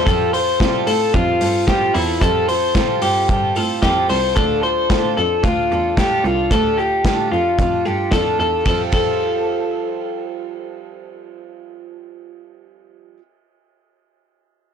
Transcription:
0.06 cello F2, twelve-string acoustic guitar F3 G3 C4 F4, clean electric guitar A4, kick, closed hi-hat
0.10 twelve-string acoustic guitar A4
0.33 twelve-string acoustic guitar F4 A4, clean electric guitar C5, open hi-hat
0.38 twelve-string acoustic guitar C4
0.60 cello C3, twelve-string acoustic guitar F3 G3 C4 F4, kick, snare, closed hi-hat
0.64 twelve-string acoustic guitar A4
0.87 cello A2, twelve-string acoustic guitar C4 F4 A4, open hi-hat
1.14 cello F2, twelve-string acoustic guitar G3 C4 F4 A4, kick, closed hi-hat
1.41 cello G2, twelve-string acoustic guitar C4 F4 A4, open hi-hat
1.67 twelve-string acoustic guitar F3 G3 C4 F4 A4, clean electric guitar G4, kick, snare, closed hi-hat
1.94 cello E2, twelve-string acoustic guitar C4 F4 A4, clean electric guitar E4, open hi-hat
2.21 cello F2, twelve-string acoustic guitar F3 G3 C4 F4 A4, kick, closed hi-hat
2.48 twelve-string acoustic guitar C4 F4 A4, clean electric guitar C5, open hi-hat
2.75 cello C3, twelve-string acoustic guitar F3 G3 C4 F4 A4, kick, snare, closed hi-hat
3.02 cello G2, twelve-string acoustic guitar C4 F4 A4, clean electric guitar G4, open hi-hat
3.29 cello G2, twelve-string acoustic guitar G3 C4 F4 A4, kick, closed hi-hat
3.55 cello A2, twelve-string acoustic guitar C4 F4 A4, open hi-hat
3.82 cello F2, twelve-string acoustic guitar F3 G3 C4 F4 A4, clean electric guitar G4, kick, snare, closed hi-hat
4.09 cello C2, twelve-string acoustic guitar C4 F4 A4, clean electric guitar C5, open hi-hat
4.36 cello D2, twelve-string acoustic guitar D3 A3 D4 F4 A4, kick, closed hi-hat
4.63 twelve-string acoustic guitar D4 F4 A4, clean electric guitar C5
4.90 cello A2, twelve-string acoustic guitar D3 A3 D4 F4 A4, kick, snare, closed hi-hat
5.17 cello F2, twelve-string acoustic guitar D4 F4 A4
5.43 cello D2, twelve-string acoustic guitar A3 D4 F4 A4, kick, closed hi-hat
5.72 cello E2, twelve-string acoustic guitar D4 F4 A4
5.97 twelve-string acoustic guitar D3 A3 D4 F4 A4, clean electric guitar G4, kick, snare, closed hi-hat
6.24 cello C2, twelve-string acoustic guitar D4 F4 A4
6.51 cello D2, twelve-string acoustic guitar D3 A3 D4 F4 A4, kick, closed hi-hat
6.77 twelve-string acoustic guitar F4 A4, clean electric guitar G4
6.81 twelve-string acoustic guitar D4
7.05 cello A2, twelve-string acoustic guitar D3 A3 D4 F4 A4, kick, snare, closed hi-hat
7.32 cello F2, twelve-string acoustic guitar F4 A4
7.36 twelve-string acoustic guitar D4
7.59 cello F2, twelve-string acoustic guitar A3 D4 F4 A4, kick, closed hi-hat
7.85 cello G2, twelve-string acoustic guitar D4 F4 A4, clean electric guitar G4
8.11 cello F2, twelve-string acoustic guitar D3 A3 D4 F4 A4, kick, snare, closed hi-hat
8.39 cello E2, twelve-string acoustic guitar D4 F4 A4
8.66 cello F2, twelve-string acoustic guitar F3 G3 C4, clean electric guitar A4, kick, ride
8.70 twelve-string acoustic guitar F4 A4
8.92 cello F2, twelve-string acoustic guitar F3 G3 C4, kick, ride
8.96 twelve-string acoustic guitar F4 A4

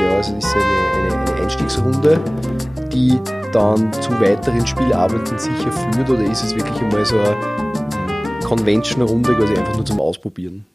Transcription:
Already playing: upright bass C#2, trumpet G#4, celesta G#5
0.10 grand piano F3 F4 G#4, high bongo, high conga, maracas
0.27 high bongo, high conga, maracas
0.43 upright bass C#2, grand piano F3 F4 G#4, trumpet C5, celesta C6, high bongo, high conga, low conga, maracas
0.60 high bongo, high conga, maracas
0.76 grand piano F3 F4 G#4, high conga, maracas
0.93 upright bass C2, high bongo, low bongo, high conga, maracas
1.09 grand piano C3 C4 C5, trumpet G4, celesta G5, high bongo, high conga, maracas
1.26 grand piano C3 C4 C5, high bongo, high conga, maracas
1.43 high bongo, high conga, maracas
1.60 grand piano E3 E4 G4, high bongo, high conga, maracas
1.76 upright bass G2, high bongo, high conga, maracas
1.93 grand piano E3 E4 G4, high bongo, high conga, maracas
2.04 high bongo
2.09 grand piano E3 E4 G4, high conga, maracas
2.15 low bongo
2.26 upright bass C2, low bongo, high conga, maracas
2.38 low bongo
2.43 grand piano C3 C4 C5, high conga, maracas
2.49 low bongo
2.59 high bongo, maracas
2.76 grand piano D#3 D#4 D#5, high bongo, high conga, maracas
2.92 high bongo, high conga, maracas
3.09 upright bass G2, grand piano G3 G4 G5, high bongo, high conga, low conga, maracas
3.26 trumpet D#5, high bongo, high conga, maracas
3.43 grand piano C4 C5 C6, trumpet C5, high conga, maracas
3.59 upright bass G2, grand piano G3 G4 G5, trumpet G4, high bongo, low bongo, high conga, maracas
3.76 trumpet D#4, high bongo, high conga, maracas
3.92 grand piano C#3 C#4 C#5, trumpet F4, high bongo, high conga, maracas
4.10 trumpet G4, high bongo, high conga, maracas
4.26 grand piano F3 F4 F5, trumpet F#4, high bongo, high conga, maracas
4.42 upright bass C2, trumpet F4, high bongo, high conga, maracas
4.59 grand piano G3 G4 G5, trumpet E4, high bongo, high conga, maracas
4.76 grand piano C4 C5 C6, trumpet F4, high conga, maracas
4.92 upright bass F2, grand piano G3 G4 G5, trumpet E4, high bongo, low bongo, high conga, maracas
5.09 grand piano C3 C4 C5, trumpet C#4, high bongo, high conga, maracas
5.26 trumpet D4, high bongo, maracas
5.42 grand piano D#3 D#4 D#5, trumpet D#4, high bongo, high conga, maracas
5.59 trumpet G4, high bongo, high conga, maracas
5.76 upright bass C2, grand piano F3 F4 F5, trumpet F4, high bongo, high conga, low conga, maracas
5.92 trumpet D#4, high bongo, high conga, maracas
6.09 grand piano C4 C5 C6, trumpet F4, high conga, maracas
6.26 upright bass A#1, grand piano F3 F4 F5, trumpet G4, high bongo, low bongo, high conga, maracas
6.42 trumpet G#4, high bongo, high conga, maracas
6.59 grand piano D3 D4 D5, trumpet G4, high bongo, high conga, maracas
6.75 trumpet A#4, high bongo, high conga, maracas
6.91 grand piano F3 F4 F5, trumpet D5, high bongo, high conga, maracas
7.08 upright bass A#2, trumpet B4, high conga, maracas
7.25 grand piano G#3 G#4 G#5, trumpet C5, low bongo, high conga, maracas
7.41 grand piano D4 D5 D6, high conga, maracas
7.58 upright bass D#2, grand piano G#3 G#4 G#5, high conga, maracas
7.74 grand piano D3 D4 D5, low bongo, high conga, maracas
7.91 trumpet C5, high bongo, high conga, maracas
8.07 grand piano G3 G4 G5, trumpet G#4, high bongo, high conga, maracas
8.24 trumpet A#4, high bongo, high conga, maracas
8.40 upright bass A#1, grand piano A#3 A#4 A#5, high bongo, high conga, low conga, maracas
8.57 high bongo, high conga, low conga, maracas
8.73 grand piano D4 D5 D6, high conga, maracas
8.90 upright bass D2, grand piano A#3 A#4 A#5, high bongo, low bongo, high conga, maracas
9.06 high bongo, high conga, maracas
9.23 grand piano D3 D4 D5, trumpet D5, high bongo, high conga, maracas
9.40 trumpet B4, high bongo, high conga, maracas
9.56 grand piano F3 F4 F5, trumpet C5, high bongo, high conga, maracas
9.73 upright bass C#2, high bongo, high conga, maracas
9.90 grand piano G#3 G#4 G#5, high bongo, high conga, maracas

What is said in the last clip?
Ja, also ist eine, eine, eine Einstiegsrunde, die dann zu weiteren Spielabenden sicher führt oder ist es wirklich einmal so eine hm, Convention-Runde, quasi einfach nur zum Ausprobieren?